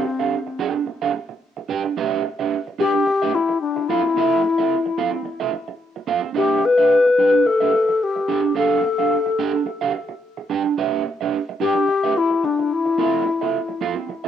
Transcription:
Already playing: C4
0.04 muted clean electric guitar stroke
0.19 D4 G4 A4 F5
0.47 muted clean electric guitar stroke
0.59 D4 G4 A4 G5
0.76 muted clean electric guitar stroke
0.86 muted clean electric guitar stroke
1.02 D4 G4 A4 F5
1.14 muted clean electric guitar stroke
1.29 muted clean electric guitar stroke
1.57 muted clean electric guitar stroke
1.69 D4 G4 B4 G5
1.85 muted clean electric guitar stroke
1.97 D4 G4 B4 E5
2.25 muted clean electric guitar stroke
2.39 D4 G4 B4 E5
2.67 muted clean electric guitar stroke
2.79 D4 G4 B4 G5
2.94 muted clean electric guitar stroke
3.07 muted clean electric guitar stroke
3.22 D4 G4 B4 E5
3.34 E4, muted clean electric guitar stroke
3.49 muted clean electric guitar stroke
3.61 D4
3.76 muted clean electric guitar stroke
3.88 C4 E4 F4 A4 F5
4.04 muted clean electric guitar stroke
4.16 C4 F4 A4 E5
4.43 muted clean electric guitar stroke
4.58 C4 F4 A4 E5
4.86 muted clean electric guitar stroke
4.98 C4 F4 A4 F5
5.13 muted clean electric guitar stroke
5.24 muted clean electric guitar stroke
5.40 C4 F4 A4 E5
5.53 muted clean electric guitar stroke
5.68 muted clean electric guitar stroke
5.96 muted clean electric guitar stroke
6.07 C4 F4 A4 F5
6.24 muted clean electric guitar stroke
6.34 D4 G4 B4 E5
6.63 B4, muted clean electric guitar stroke
6.78 D4 G4 B4 E5
7.06 muted clean electric guitar stroke
7.18 D4 G4 B4 G5
7.34 muted clean electric guitar stroke
7.46 A4, muted clean electric guitar stroke
7.60 D4 G4 B4 E5
7.73 muted clean electric guitar stroke
7.89 muted clean electric guitar stroke
8.03 G4
8.16 muted clean electric guitar stroke
8.28 D4 G4 A4 G5
8.43 muted clean electric guitar stroke
8.55 D4 G4 A4 F5
8.83 muted clean electric guitar stroke
8.98 D4 G4 A4 F5
9.26 muted clean electric guitar stroke
9.39 D4 G4 A4 G5
9.54 muted clean electric guitar stroke
9.65 muted clean electric guitar stroke
9.81 D4 G4 A4 F5
9.94 muted clean electric guitar stroke
10.09 muted clean electric guitar stroke
10.37 muted clean electric guitar stroke
10.49 D4 G4 B4 G5
10.65 muted clean electric guitar stroke
10.77 D4 G4 B4 E5
11.05 muted clean electric guitar stroke
11.21 D4 G4 B4 E5
11.49 muted clean electric guitar stroke
11.60 D4 G4 B4 G5
11.77 muted clean electric guitar stroke
11.88 muted clean electric guitar stroke
12.04 D4 G4 B4 E5
12.15 E4, muted clean electric guitar stroke
12.30 muted clean electric guitar stroke
12.43 D4, muted clean electric guitar stroke
12.59 muted clean electric guitar stroke
12.73 E4
12.86 muted clean electric guitar stroke
12.98 C4 F4 A4 E5
13.26 muted clean electric guitar stroke
13.41 C4 F4 A4 E5
13.69 muted clean electric guitar stroke
13.81 C4 F4 A4 F5
13.97 muted clean electric guitar stroke
14.09 muted clean electric guitar stroke
14.24 A4 E5

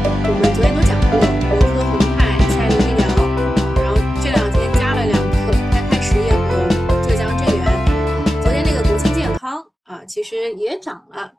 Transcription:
Already playing: G1 B3 G4 F5 B5 D6
0.03 G2 F3 B3 D4 G4 D5, ride
0.24 D4 E5, ride
0.34 F3 B3 D4 G4
0.43 G1 G4 F5, snare, ride
0.52 F3 B3 D4 G4
0.63 G1 D4 D5, kick, ride
0.82 G1 G2 D3 F3 B3 D4 G4, kick, ride
1.02 G1 B3, kick, ride
1.12 G2 D3 F3 B3 D4 G4 F5
1.21 G1 D4 E5, snare, ride
1.41 B1 F3 B3 D4 G4, ride
1.51 D5
1.60 C2 C3 G3 B3 E4 G4 C5 E5 C6, kick, ride
1.80 E4, ride
1.90 B3 E4 G4
1.99 C2 G4, snare, ride
2.09 B3 E4 G4
2.20 C2 E4, kick, ride
2.38 C2 C3 G3 B3 E4 G4, kick, snare
2.50 snare
2.59 C2 B3
2.68 C3 G3 B3 E4 G4, snare
2.79 B1 D4, snare
2.88 E4
2.97 B1 G3 B3 E4 G4, snare
3.08 snare
3.16 C2 C3 G3 C4 E4 G4 E5 G5 E6, kick, closed hi-hat
3.37 E4 B4, closed hi-hat
3.46 C4 E4 G4
3.56 C2 G4, snare, closed hi-hat
3.75 C2 G3 C4 E4 G4 C5, kick, closed hi-hat
3.95 C2 G3 C4 E4 G4, kick, closed hi-hat
4.15 C2 D4, snare, closed hi-hat
4.26 E4
4.34 B1 G3 C4 E4 G4 D5, snare, closed hi-hat
4.54 F1 G3 C4 D4 E4 G4 C5, kick, open hi-hat
4.65 E4
4.73 G1 G2 D3 G3 B3 D4 G4 B4 D5 B5 D6, kick, closed hi-hat
4.93 D4 A4, closed hi-hat
5.03 G3 B3 D4 G4
5.13 G1 G4 B4, snare, closed hi-hat
5.33 G1 G3 B3 D4 G4, kick, closed hi-hat
5.52 G1 G3 B3 D4 G4, kick, closed hi-hat
5.72 G1 D4, kick, snare, closed hi-hat
5.91 F1 G3 B3 D4 G4, snare, closed hi-hat
6.11 G1 G3 B3 D4 G4, kick, open hi-hat
6.30 F1 F3 C4 F4 A4 A5, kick, closed hi-hat
6.50 F4 B4, closed hi-hat
6.60 C4 F4 A4
6.70 F1 A4, snare, closed hi-hat
6.89 F1 F3 C4 F4 A4 C5, kick, closed hi-hat
7.09 F1 F3 C4 F4 A4, kick, closed hi-hat
7.28 F1 F4, closed hi-hat
7.47 E1 F3 C4 F4 A4 D5, snare, closed hi-hat
7.66 C2 F3 C4 F4 A4 E5, kick, open hi-hat
7.86 D2 D3 F3 D4 E4 A4 E5 D6, kick, closed hi-hat
8.07 E4, closed hi-hat
8.16 D4 E4 A4
8.26 D2 A4, snare, closed hi-hat
8.45 D2 F3 D4 E4 A4 E5, kick, closed hi-hat
8.64 D2 F3 D4 E4 A4, kick, closed hi-hat
8.84 D2 E4, kick, snare, closed hi-hat
9.03 C2 F3 D4 E4 A4, snare, closed hi-hat
9.23 G1 F3 D4 E4 A4, closed hi-hat

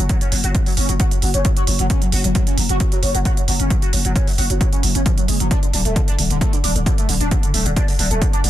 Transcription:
0.09 F#3, kick, closed hi-hat
0.21 C#4, closed hi-hat
0.32 F#1 F#3, open hi-hat
0.44 F#1 F#4, closed hi-hat
0.55 F#3, kick, closed hi-hat
0.66 F#3, open hi-hat
0.77 F#1 C#4, open hi-hat
0.89 F#1 F#3, closed hi-hat
1.00 F#4, kick, closed hi-hat
1.11 F#3, closed hi-hat
1.22 F#1 F#3, open hi-hat
1.34 F#1 C#4, closed hi-hat
1.45 F#3, kick, closed hi-hat
1.57 F#4, closed hi-hat
1.67 F#1 F#3, open hi-hat
1.79 F#1 F#3, closed hi-hat
1.90 C#4, kick, closed hi-hat
2.02 F#3, closed hi-hat
2.12 F#1 F#4, open hi-hat
2.24 F#1 F#3, closed hi-hat
2.35 F#3, kick, closed hi-hat
2.47 C#4, closed hi-hat
2.58 F#1 F#3, open hi-hat
2.69 F#1 F#4, closed hi-hat
2.80 F#3, kick, closed hi-hat
2.92 F#3, closed hi-hat
3.03 F#1 C#4, open hi-hat
3.15 F#1 F#3, closed hi-hat
3.25 F#4, kick, closed hi-hat
3.37 F#3, closed hi-hat
3.48 F#1 F#3, open hi-hat
3.60 F#1 C#4, closed hi-hat
3.70 F#3, kick, closed hi-hat
3.82 F#4, closed hi-hat
3.93 F#1 F#3, open hi-hat
4.05 F#1 F#3, closed hi-hat
4.16 C#4, kick, closed hi-hat
4.27 F#3, open hi-hat
4.38 F#1 F#4, open hi-hat
4.50 F#1 F#3, closed hi-hat
4.61 F#3, kick, closed hi-hat
4.73 C#4, closed hi-hat
4.83 F#1 F#3, open hi-hat
4.95 F#1 C#4, closed hi-hat
5.06 F3, kick, closed hi-hat
5.18 F#3, closed hi-hat
5.28 F#1 G#3, open hi-hat
5.40 F#1 F#3, closed hi-hat
5.51 D4, kick, closed hi-hat
5.63 D3, closed hi-hat
5.74 D1 D3, open hi-hat
5.85 D1 A3, closed hi-hat
5.96 D3, kick, closed hi-hat
6.08 D4, closed hi-hat
6.19 D1 D3, open hi-hat
6.30 D1 D3, closed hi-hat
6.41 A3, kick, closed hi-hat
6.53 D3, closed hi-hat
6.64 D1 D4, open hi-hat
6.75 D1 D3, closed hi-hat
6.86 D3, kick, closed hi-hat
6.98 A3, closed hi-hat
7.09 D1 D3, open hi-hat
7.21 D1 D4, closed hi-hat
7.31 D3, kick, closed hi-hat
7.43 D3, closed hi-hat
7.54 D1 A3, open hi-hat
7.66 D1 D3, closed hi-hat
7.76 D4, kick, closed hi-hat
7.88 D3, open hi-hat
7.99 D1 D3, open hi-hat
8.11 D1 A3, closed hi-hat
8.22 D3, kick, closed hi-hat
8.33 D4, closed hi-hat
8.44 D1 D3, open hi-hat

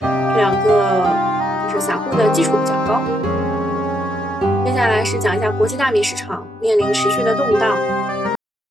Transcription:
0.00 C3 G4 D#5
0.52 G5
0.69 F5
1.04 G3 D#4 F4 G5
1.40 D#4
1.75 D4
2.11 D#3 G3 C4 D#5
2.86 C5
3.06 A#4
3.23 F2 G#3 C#4 G#4
4.41 G2 B3 G4
5.63 B3 D4
6.80 C3 D#5
7.16 G3
7.51 G4 C5
7.88 G3
8.08 D5
8.25 G#3 A#4

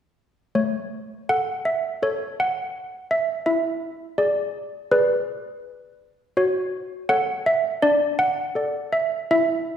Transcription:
0.55 A3 C#5
1.29 A4 F#5
1.65 E5
2.02 A4 C#5
2.40 F#5
3.11 E5
3.46 E4 E5
4.18 G#4 D5
4.91 G#4 B4 D5
6.37 F#4 C#5
7.09 A4 C#5 F#5
7.46 E5
7.82 D4 D5
8.19 F#5
8.55 A4 D5
8.93 E5
9.31 E4 E5

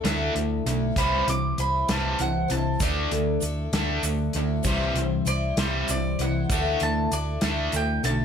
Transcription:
0.04 D2 D3 E3 A3 D4 E4 A4, snare, closed hi-hat
0.35 D2 D3 A3, closed hi-hat
0.66 B1 D3 A3 D4 E4 A4, closed hi-hat
0.96 C2 C3 E3 G3 C4 E4 C5 B5, kick, closed hi-hat
1.28 C2 C3 E3 D6, closed hi-hat
1.58 C2 G3 C4 E4 C5 B5, closed hi-hat
1.88 C2 C3 E3 G3 C4 E4 C5 A5, snare, closed hi-hat
2.19 C2 C3 E3 F#5, closed hi-hat
2.48 C2 C3 E3 G3 C4 E4 C5 A5, closed hi-hat
2.80 D2 D3 E3 A3 D4 E4 A4 D5, kick, closed hi-hat, shaker
3.12 D2 D3 A3, closed hi-hat
3.40 D2 A3 D4 E4 A4, closed hi-hat, shaker
3.73 D2 D3 E3 A3 D4 E4 A4, snare, closed hi-hat, shaker
4.03 D2 D3 A3, closed hi-hat, shaker
4.33 D2 D3 D4 E4 A4, closed hi-hat, shaker
4.38 A3
4.63 C2 C3 E3 G3 C4 E4 C5, kick, closed hi-hat, shaker
4.94 C2 E3, closed hi-hat
4.99 C3
5.25 C2 G3 C4 E4 C5 D5, closed hi-hat, shaker
5.57 C2 C3 E3 G3 C4 E4 C5, snare, closed hi-hat, shaker
5.88 C2 C3 E3 D5, closed hi-hat, shaker
6.19 C2 C3 E3 G3 C4 E4 C5 F#5, closed hi-hat, shaker
6.49 D2 D3 E3 A3 D4 E4 A4, kick, closed hi-hat, shaker
6.80 D2 D3 A3 A5, closed hi-hat
7.12 D2 A3 D4 E4 A4 D5, closed hi-hat, shaker
7.41 D2 D3 E3 A3 D4 E4 A4, snare, closed hi-hat, shaker
7.72 D2 D3 A3 G5, closed hi-hat, shaker
8.03 B1 D3 A3 D4 E4 A4 A5, closed hi-hat, shaker

